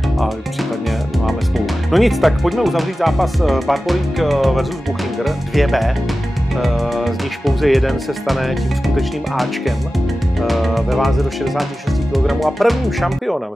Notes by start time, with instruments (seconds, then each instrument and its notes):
0.03 slap bass C#2, fm electric piano G#3 C4 D#4 F4, clean electric guitar C#4, string section F4 C5 C#5 G#5, kick, closed hi-hat
0.18 closed hi-hat
0.31 muted clean electric guitar stroke, closed hi-hat
0.46 slap bass C#3, clean electric guitar C4, closed hi-hat
0.58 fm electric piano G#3 C4 D#4 F4, snare, clap, closed hi-hat
0.73 closed hi-hat
0.86 slap bass C#2, clean electric guitar C#4, open hi-hat
1.01 closed hi-hat
1.13 slap bass F2, fm electric piano G#3 C4 D#4 F4, kick, closed hi-hat
1.29 clean electric guitar A#3, closed hi-hat
1.41 slap bass F2, muted clean electric guitar stroke, kick, closed hi-hat
1.56 fm electric piano G#3 C4 D#4 F4, clean electric guitar G#3, closed hi-hat
1.69 slap bass D#2, snare, clap, closed hi-hat
1.83 clean electric guitar A#3, closed hi-hat
1.96 slap bass C2, muted clean electric guitar stroke, kick, closed hi-hat
2.11 fm electric piano G#3 C4 D#4 F4, clean electric guitar C4, closed hi-hat
2.24 slap bass C#2, clean electric guitar C#4, string section D#5, kick, closed hi-hat
2.39 closed hi-hat
2.51 fm electric piano G#3 C4 D#4 F4, muted clean electric guitar stroke, closed hi-hat
2.66 slap bass C#3, clean electric guitar C4, closed hi-hat
2.79 snare, clap, closed hi-hat
2.93 closed hi-hat
3.06 slap bass C#2, fm electric piano G#3 C4 D#4 F4, clean electric guitar C#4, kick, open hi-hat
3.21 closed hi-hat
3.34 slap bass D#2, kick, closed hi-hat
3.48 fm electric piano G#3 C4 D#4 F4, clean electric guitar A#3, closed hi-hat
3.61 muted clean electric guitar stroke, closed hi-hat
3.76 clean electric guitar G#3, closed hi-hat
3.89 slap bass C#2, muted clean electric guitar stroke, snare, clap, closed hi-hat
4.03 fm electric piano G#3 C4 D#4 F4, closed hi-hat
4.16 slap bass F1, clean electric guitar C4, closed hi-hat
4.31 clean electric guitar C#4, closed hi-hat
4.44 slap bass F#1, fm electric piano G#3 A#3 C#4 F4, clean electric guitar C#4, string section F#4 A#4 F5, kick, closed hi-hat
4.59 closed hi-hat
4.71 muted clean electric guitar stroke, closed hi-hat
4.86 slap bass F#2, clean electric guitar A#3, closed hi-hat
4.99 fm electric piano G#3 A#3 C#4 F4, snare, clap, closed hi-hat
5.13 closed hi-hat
5.26 slap bass F#1, clean electric guitar C#4, open hi-hat
5.41 closed hi-hat
5.54 slap bass A#1, fm electric piano G#3 A#3 C#4 F4, kick, closed hi-hat
5.68 clean electric guitar A#3, closed hi-hat
5.81 slap bass A#1, muted clean electric guitar stroke, kick, closed hi-hat
5.96 fm electric piano G#3 A#3 C#4 F4, clean electric guitar G#3, closed hi-hat
6.09 slap bass G#1, snare, clap, closed hi-hat
6.24 clean electric guitar A#3, closed hi-hat
6.37 slap bass F1, muted clean electric guitar stroke, kick, closed hi-hat
6.51 fm electric piano G#3 A#3 C#4 F4, clean electric guitar C#4, closed hi-hat
6.64 slap bass F#1, clean electric guitar C#4, kick, closed hi-hat
6.79 closed hi-hat
6.92 fm electric piano G#3 A#3 C#4 F4, muted clean electric guitar stroke, closed hi-hat
7.06 slap bass F#2, clean electric guitar A#3, closed hi-hat
7.20 snare, clap, closed hi-hat
7.34 closed hi-hat
7.46 slap bass F#1, fm electric piano G#3 A#3 C#4 F4, clean electric guitar C#4, kick, open hi-hat
7.62 closed hi-hat
7.75 slap bass G#1, kick, closed hi-hat
7.89 fm electric piano G#3 A#3 C#4 D#4, clean electric guitar A#3, closed hi-hat
8.02 muted clean electric guitar stroke, closed hi-hat
8.16 clean electric guitar G#3, closed hi-hat
8.29 slap bass F#1, muted clean electric guitar stroke, snare, clap, closed hi-hat
8.44 fm electric piano G#3 A#3 C#4 F4, closed hi-hat
8.57 slap bass C2, clean electric guitar A#3, open hi-hat
8.71 clean electric guitar C#4, closed hi-hat
8.84 slap bass C#2, fm electric piano G#3 C4 D#4 F4, clean electric guitar C#4, string section C#4 C5 F5, kick, closed hi-hat
8.99 closed hi-hat
9.12 muted clean electric guitar stroke, closed hi-hat
9.26 slap bass C#3, clean electric guitar C4, closed hi-hat
9.39 fm electric piano G#3 C4 D#4 F4, snare, clap, closed hi-hat
9.54 closed hi-hat
9.67 slap bass C#2, clean electric guitar C#4, open hi-hat
9.82 closed hi-hat
9.94 slap bass F2, fm electric piano G#3 C4 D#4 F4, kick, closed hi-hat
10.09 clean electric guitar A#3, closed hi-hat
10.22 slap bass F2, muted clean electric guitar stroke, kick, closed hi-hat
10.36 fm electric piano G#3 C4 D#4 F4, clean electric guitar G#3, closed hi-hat
10.50 slap bass D#2, snare, clap, closed hi-hat
10.64 clean electric guitar A#3, closed hi-hat
10.77 slap bass C2, muted clean electric guitar stroke, kick, closed hi-hat
10.91 fm electric piano G#3 C4 D#4 G#4, clean electric guitar C4, closed hi-hat
11.05 slap bass C#2, clean electric guitar C#4, kick, closed hi-hat
11.20 closed hi-hat
11.32 fm electric piano G#3 C4 D#4 F4, muted clean electric guitar stroke, closed hi-hat
11.47 slap bass C#3, clean electric guitar C4, closed hi-hat
11.60 snare, clap, closed hi-hat
11.74 closed hi-hat
11.87 slap bass C#2, fm electric piano G#3 C4 D#4 F4, clean electric guitar C#4, kick, open hi-hat
12.02 closed hi-hat
12.15 slap bass D#2, kick, closed hi-hat
12.29 fm electric piano G#3 C4 D#4 F4, clean electric guitar A#3, closed hi-hat
12.42 muted clean electric guitar stroke, closed hi-hat
12.57 clean electric guitar G#3, closed hi-hat
12.70 slap bass C#2, muted clean electric guitar stroke, snare, clap, closed hi-hat
12.84 fm electric piano G#3 C4 D#4 F4, closed hi-hat
12.97 slap bass F1, clean electric guitar C4, closed hi-hat
13.12 clean electric guitar C#4, closed hi-hat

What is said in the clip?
a případně máme smůlu. No nic, tak pojďme uzavřít zápas Barborík versus Buchinger 2B, eh, z níž pouze jeden se stane tím skutečným Ačkem eh, ve váze do 66 kg a prvním šampionem.